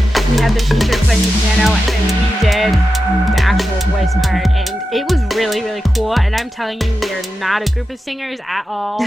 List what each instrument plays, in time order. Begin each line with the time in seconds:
0.16 wobble bass F#1, snare, clap, ride, muted conga
0.38 cross-stick, closed hi-hat
0.49 muted conga
0.59 ride
0.71 cross-stick, muted conga
0.76 wobble bass F1
0.80 kick, snare, closed hi-hat, high conga
0.92 snare
1.02 wobble bass B1, synth texture F#5, kick, downlifter
1.24 closed hi-hat
1.35 high conga
1.56 high conga
1.66 kick, closed hi-hat
1.88 snare
2.09 closed hi-hat
2.21 high conga
2.42 kick
2.52 wobble bass B1, closed hi-hat
2.73 kick
2.95 closed hi-hat
3.27 high conga
3.38 kick, snare, closed hi-hat
3.59 snare
3.81 wobble bass B1, closed hi-hat
4.24 wobble bass B1, kick, closed hi-hat
4.45 kick
4.67 closed hi-hat
5.09 kick, closed hi-hat
5.31 snare
5.52 closed hi-hat
5.85 kick
5.95 closed hi-hat
6.16 kick
6.38 closed hi-hat
6.81 kick, snare, closed hi-hat
7.02 snare
7.24 closed hi-hat
7.66 kick, closed hi-hat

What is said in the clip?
we had the teacher playing the piano, and then we did the actual voice part and it was really really cool and i'm telling you we are not a group of singers at all.